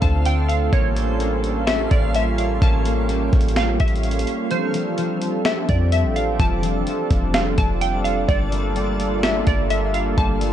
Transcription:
Already playing: analog synth pad D3 A3 C4 F4 A4, harp D3, synth texture D4 C5 F5
0.02 808-style bass D2, synth pluck A5, kick, closed hi-hat
0.25 synth pluck G5, closed hi-hat
0.48 synth pluck F5, closed hi-hat
0.72 808-style bass A1, analog synth pad G3 A#3 C#4, harp A#3, synth texture A#3 G4 C#5, synth pluck C#5, kick, closed hi-hat
0.96 harp A#3, closed hi-hat
1.20 harp A#3, closed hi-hat
1.44 closed hi-hat
1.67 synth pluck E5, snare, closed hi-hat
1.91 808-style bass A1, synth pluck D5, kick, closed hi-hat
2.15 synth pluck E5, closed hi-hat
2.38 synth pluck F5, closed hi-hat
2.62 808-style bass A1, harp A#3, synth pluck A5, kick, closed hi-hat
2.85 harp A#3, closed hi-hat
3.09 harp A#3, closed hi-hat
3.33 808-style bass A1, kick, closed hi-hat
3.41 closed hi-hat
3.49 closed hi-hat
3.56 synth pluck F5, snare, closed hi-hat
3.80 808-style bass A1, synth pluck E5, kick, closed hi-hat
3.88 closed hi-hat
3.96 closed hi-hat
4.03 closed hi-hat
4.11 closed hi-hat
4.19 closed hi-hat
4.27 closed hi-hat
4.51 harp F3, synth texture A3 D5, analog synth pad C4 D4 A4, synth pluck C5, closed hi-hat
4.74 harp F3, closed hi-hat
4.98 harp F3, closed hi-hat
5.22 closed hi-hat
5.45 synth pluck E5, snare, closed hi-hat
5.69 808-style bass F2, synth pluck D5, kick, closed hi-hat
5.92 synth pluck E5, closed hi-hat
6.04 808-style bass A1
6.16 synth pluck F5, closed hi-hat
6.39 808-style bass F1, harp F3, synth texture A4, synth pluck A5, kick, closed hi-hat
6.63 harp F3, closed hi-hat
6.87 harp F3, closed hi-hat
7.11 808-style bass F1, kick, closed hi-hat
7.34 synth pluck F5, snare, closed hi-hat
7.58 808-style bass F1, synth pluck A5, kick, closed hi-hat
7.81 synth pluck G5, closed hi-hat
8.04 synth pluck F5, closed hi-hat
8.28 808-style bass G1, harp G3, analog synth pad G3 A#3 F4 A4, synth texture A#3 F5, synth pluck D5, kick, closed hi-hat
8.52 harp G3, closed hi-hat
8.76 harp G3, closed hi-hat
9.00 closed hi-hat
9.23 synth pluck E5, snare, closed hi-hat
9.47 808-style bass G1, synth pluck D5, kick, closed hi-hat
9.70 synth pluck E5, closed hi-hat
9.94 synth pluck F5, closed hi-hat
10.18 808-style bass G1, harp G3, synth pluck A5, kick, closed hi-hat
10.41 harp G3, closed hi-hat

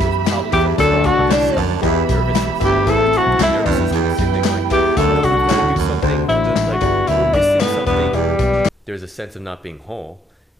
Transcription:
Already playing: grand piano E3 B3 E4 G4 E5, tonewheel organ E3 B3 G4, string section G4 E5 B5
0.00 fingered electric bass F#2, kick, snare, closed hi-hat, tambourine
0.27 snare, clap, closed hi-hat, tambourine
0.52 baritone saxophone E2, fingered electric bass E2, grand piano B3 E4 G4 E5, tenor saxophone G4, kick, closed hi-hat, tambourine
0.77 fingered electric bass D2, baritone saxophone F#2, tonewheel organ D3 A3 F#4, grand piano D3 A3 D4 F#4 D5, string section F#4 D5 A5, tenor saxophone A4, kick, closed hi-hat, tambourine
0.91 grand piano A3 D4 F#4 D5
1.04 tenor saxophone F#4, kick, closed hi-hat, tambourine
1.19 fingered electric bass C2
1.30 baritone saxophone A2, tenor saxophone D4, snare, clap, closed hi-hat, tambourine
1.56 fingered electric bass F2, baritone saxophone F#2, kick, open hi-hat, tambourine
1.82 baritone saxophone E2, fingered electric bass E2, grand piano E3 B3 E4 G4 D#5, tonewheel organ E3 B3 G4, string section G4 E5 B5, kick, closed hi-hat, tambourine
1.88 grand piano E5
2.09 fingered electric bass B1, kick, snare, closed hi-hat, tambourine
2.35 snare, clap, closed hi-hat, tambourine
2.60 fingered electric bass G1, baritone saxophone D2, grand piano B3 E4 G4 E5, kick, closed hi-hat, tambourine
2.65 tenor saxophone G4
2.86 fingered electric bass A1, baritone saxophone E2, grand piano A2 C4 E4 A4 E5, tonewheel organ C4 A4, string section E4 C5 A5, kick, closed hi-hat, tambourine
2.90 tenor saxophone A4
2.98 grand piano B3 E4 A4 E5
3.05 grand piano C4
3.13 closed hi-hat
3.18 tenor saxophone F#4
3.27 fingered electric bass B1
3.39 fingered electric bass C2, baritone saxophone A2, snare, clap, closed hi-hat, tambourine
3.43 tenor saxophone E4
3.64 fingered electric bass E2, baritone saxophone G2, grand piano E3 B3 E4 G4 E5, tonewheel organ B3 G4, string section E4 B4 G5, kick, tambourine, crash
3.78 fingered electric bass F2
3.91 fingered electric bass E2, baritone saxophone E2, closed hi-hat
4.17 fingered electric bass F#2, kick, snare, closed hi-hat, tambourine
4.33 snare
4.44 snare, clap, closed hi-hat, tambourine
4.70 fingered electric bass E2, baritone saxophone E2, grand piano B3 E4 G4 E5, tenor saxophone G4, kick, closed hi-hat, tambourine
4.97 fingered electric bass D2, baritone saxophone F#2, grand piano D3 A3 D4 F#4 D5, tonewheel organ D3 A3 F#4, string section D4 A4 F#5, tenor saxophone A4, kick, closed hi-hat, tambourine
5.09 grand piano A3 D4 F#4 D5
5.23 fingered electric bass C2, tenor saxophone F#4, kick, closed hi-hat
5.49 baritone saxophone A2, snare, clap, closed hi-hat, tambourine
5.62 fingered electric bass D2
5.76 fingered electric bass D#2, baritone saxophone F#2, kick, open hi-hat, tambourine
6.01 baritone saxophone D2, fingered electric bass D2, grand piano D3 A3 D4 F#4 C5, tonewheel organ F#4 D5 C6, kick, closed hi-hat, tambourine
6.28 fingered electric bass A1, grand piano A3 D4 F#4 C5, tenor saxophone E4, closed hi-hat, tambourine
6.43 snare
6.56 fingered electric bass A1, snare, clap, closed hi-hat, tambourine
6.73 tenor saxophone F#4
6.80 fingered electric bass G1, baritone saxophone E2, grand piano G2 B3 F#4 G4 D5, tonewheel organ G3 F#5 B5, kick, closed hi-hat, tambourine
7.07 fingered electric bass D2, baritone saxophone F#2, tenor saxophone E4, closed hi-hat, tambourine
7.33 fingered electric bass G2, tenor saxophone D4, kick, closed hi-hat, tambourine
7.60 baritone saxophone A2, tenor saxophone B3, snare, clap, closed hi-hat, tambourine
7.84 fingered electric bass E1, baritone saxophone G2, grand piano E3 B3 E4 G4 D5, tenor saxophone B3, tonewheel organ G4 E5 D6, kick, closed hi-hat, tambourine
8.13 fingered electric bass E1, baritone saxophone E2, tenor saxophone G3, closed hi-hat
8.39 fingered electric bass B1, grand piano B3 E4 G4 D5, kick, closed hi-hat, tambourine
8.53 snare
8.65 fingered electric bass G1, snare, clap, tambourine

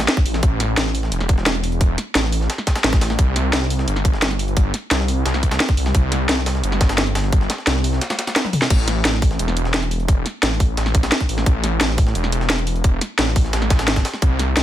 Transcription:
0.08 snare, closed hi-hat
0.17 kick, closed hi-hat
0.26 detuned saw bass A1, closed hi-hat, open hi-hat
0.34 snare
0.43 detuned saw bass A1, kick, closed hi-hat
0.60 snare, closed hi-hat
0.77 detuned saw bass A1, snare, closed hi-hat
0.86 snare
0.95 closed hi-hat, open hi-hat
1.03 snare
1.12 detuned saw bass E1, closed hi-hat
1.20 snare
1.29 kick, closed hi-hat
1.38 snare
1.46 snare, closed hi-hat
1.55 snare, closed hi-hat
1.64 closed hi-hat, open hi-hat
1.72 closed hi-hat
1.81 kick, closed hi-hat
1.98 snare, closed hi-hat
2.15 detuned saw bass A1, snare, closed hi-hat
2.24 snare
2.32 closed hi-hat, open hi-hat
2.41 snare
2.50 snare, closed hi-hat
2.58 snare
2.67 kick, snare, closed hi-hat
2.76 snare, closed hi-hat
2.84 detuned saw bass A1, snare, closed hi-hat
2.93 kick, snare, closed hi-hat
3.01 snare, closed hi-hat, open hi-hat
3.10 snare
3.19 detuned saw bass C2, kick, closed hi-hat
3.36 snare, closed hi-hat
3.53 detuned saw bass C2, snare, closed hi-hat
3.62 snare
3.70 closed hi-hat, open hi-hat
3.79 snare
3.88 detuned saw bass G1, closed hi-hat
3.96 snare
4.05 kick, closed hi-hat
4.14 snare
4.22 snare, closed hi-hat
4.31 snare, closed hi-hat
4.39 closed hi-hat, open hi-hat
4.48 closed hi-hat
4.57 kick, closed hi-hat
4.74 snare, closed hi-hat
4.91 detuned saw bass C2, snare, closed hi-hat
5.00 snare
5.08 closed hi-hat, open hi-hat
5.26 detuned saw bass C2, snare, closed hi-hat
5.34 snare
5.43 kick, closed hi-hat
5.51 snare, closed hi-hat
5.60 snare, closed hi-hat
5.69 kick, closed hi-hat
5.77 detuned saw bass C2, closed hi-hat, open hi-hat
5.86 snare
5.95 detuned saw bass C2, kick, closed hi-hat
6.12 snare, closed hi-hat
6.29 detuned saw bass C2, snare, closed hi-hat
6.38 snare
6.46 snare, closed hi-hat, open hi-hat
6.55 snare
6.63 detuned saw bass G1, closed hi-hat
6.72 snare
6.81 kick, snare, closed hi-hat
6.89 snare, closed hi-hat
6.98 snare, closed hi-hat
7.07 snare, closed hi-hat
7.15 snare, closed hi-hat, open hi-hat
7.24 snare
7.32 kick, closed hi-hat
7.41 snare
7.50 snare, closed hi-hat
7.58 snare
7.67 detuned saw bass C2, snare, closed hi-hat
7.76 snare
7.84 closed hi-hat, open hi-hat
7.93 snare
8.01 snare, closed hi-hat
8.10 snare, closed hi-hat
8.19 snare, closed hi-hat
8.27 snare, closed hi-hat
8.36 snare, closed hi-hat
8.45 snare, high tom
8.53 closed hi-hat, open hi-hat, mid tom
8.62 snare
8.70 detuned saw bass A1, kick, closed hi-hat, crash
8.88 snare, closed hi-hat
9.05 detuned saw bass A1, snare, closed hi-hat
9.14 snare
9.22 kick, closed hi-hat, open hi-hat
9.31 snare
9.39 detuned saw bass E1, closed hi-hat
9.48 snare
9.57 closed hi-hat
9.65 snare
9.74 snare, closed hi-hat
9.83 snare, closed hi-hat
9.91 closed hi-hat, open hi-hat
10.00 closed hi-hat
10.08 kick, closed hi-hat
10.26 snare, closed hi-hat
10.43 detuned saw bass A1, snare, closed hi-hat
10.52 snare
10.60 kick, closed hi-hat, open hi-hat
10.77 detuned saw bass A1, snare, closed hi-hat
10.86 snare
10.95 kick, closed hi-hat
11.03 snare, closed hi-hat
11.12 snare, closed hi-hat
11.20 kick, closed hi-hat
11.29 detuned saw bass A1, closed hi-hat, open hi-hat
11.38 snare
11.46 detuned saw bass A1, kick, closed hi-hat
11.64 snare, closed hi-hat
11.81 detuned saw bass A1, snare, closed hi-hat
11.89 snare
11.98 kick, closed hi-hat, open hi-hat
12.07 snare
12.15 detuned saw bass E1, closed hi-hat
12.24 snare
12.32 closed hi-hat
12.41 snare
12.50 snare, closed hi-hat
12.58 snare, closed hi-hat
12.67 closed hi-hat, open hi-hat
12.76 closed hi-hat
12.84 kick, closed hi-hat
13.01 snare, closed hi-hat
13.19 detuned saw bass A1, snare, closed hi-hat
13.27 snare
13.36 kick, closed hi-hat, open hi-hat
13.45 snare
13.53 detuned saw bass A1, snare, closed hi-hat
13.62 snare
13.70 kick, snare, closed hi-hat
13.79 snare, closed hi-hat
13.88 snare, closed hi-hat
13.96 kick, snare, closed hi-hat
14.05 snare, closed hi-hat, open hi-hat
14.14 snare
14.22 detuned saw bass C2, kick, closed hi-hat
14.39 snare, closed hi-hat
14.57 detuned saw bass C2, snare, closed hi-hat

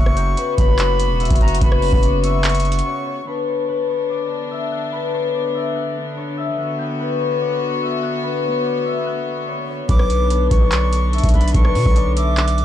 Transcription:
Already playing: 808-style bass F#1, string section C#3 B3 F#4, harp B4 C#5 E5 F#5 C#6 E6 F#6, flute C#6
0.06 cross-stick
0.17 harp G5 G6, closed hi-hat
0.37 harp B4 B5, closed hi-hat
0.58 808-style bass F#1, harp C#5 C#6, flute B5, kick, closed hi-hat
0.79 harp D5 D6, clap, closed hi-hat
1.00 closed hi-hat
1.10 808-style bass E1
1.20 harp E5 E6, closed hi-hat
1.25 closed hi-hat
1.30 808-style bass F#1, kick, closed hi-hat
1.36 closed hi-hat
1.41 808-style bass F#1, harp F#5 F#6, flute A#5, closed hi-hat
1.48 closed hi-hat
1.55 closed hi-hat
1.61 808-style bass F#1, harp B4 B5, flute B5, kick, closed hi-hat
1.72 cross-stick
1.82 harp C#5 C#6, open hi-hat
1.93 808-style bass F#1, kick
2.03 harp D5 D6, closed hi-hat
2.24 harp E5 E6, flute C#6, closed hi-hat
2.44 harp F#5 F#6, clap, closed hi-hat
2.49 closed hi-hat
2.55 closed hi-hat
2.60 closed hi-hat
2.65 closed hi-hat
2.72 closed hi-hat
2.79 closed hi-hat
2.86 harp C#5 C#6
3.06 harp C#5 C#6
3.27 string section D3 B3 D4, harp B4 B5
3.48 harp C#5 C#6
3.68 harp B4 B5
3.89 harp C#5 C#6
4.10 harp D5 D6
4.51 harp E5 E6
4.72 harp F#5 F#6
4.92 harp B4 B5
5.13 harp C#5 C#6
5.34 harp D5 D6
5.55 harp E5 E6
5.75 harp F#5 F#6
6.17 harp C#5 C#6
6.37 harp E5 E6
6.58 string section F#4, harp F#5 F#6
6.79 harp G5 G6
7.00 harp B4 B5
7.20 harp C#5 C#6
7.41 harp D5 D6
7.82 harp E5 E6
8.03 harp F#5 F#6
8.23 harp B4 B5
8.44 harp C#5 C#6
8.65 harp D5 D6
8.86 harp E5 E6
9.06 harp F#5 F#6
9.48 harp C#5 C#6
9.68 harp C#5 C#6
9.89 808-style bass B1, string section D3 D4, harp B4 B5, flute D6, kick, closed hi-hat
9.99 cross-stick
10.10 harp C#5 C#6, closed hi-hat
10.30 harp B4 B5, closed hi-hat
10.51 808-style bass B1, harp C#5 C#6, flute C#6, kick, closed hi-hat
10.72 harp D5 D6, clap, closed hi-hat
10.93 closed hi-hat
11.13 harp E5 E6, closed hi-hat
11.18 closed hi-hat
11.23 808-style bass B1, kick, closed hi-hat
11.29 closed hi-hat
11.34 808-style bass B1, harp F#5 F#6, flute B5, closed hi-hat
11.41 closed hi-hat
11.48 closed hi-hat
11.54 808-style bass B1, harp B4 B5, flute C#6, kick, closed hi-hat
11.65 cross-stick
11.75 808-style bass B2, harp C#5 C#6, open hi-hat
11.86 808-style bass B1, kick
11.96 harp D5 D6, closed hi-hat
12.17 harp E5 E6, flute D6, closed hi-hat
12.37 harp F#5 F#6, clap, closed hi-hat
12.48 closed hi-hat
12.58 closed hi-hat

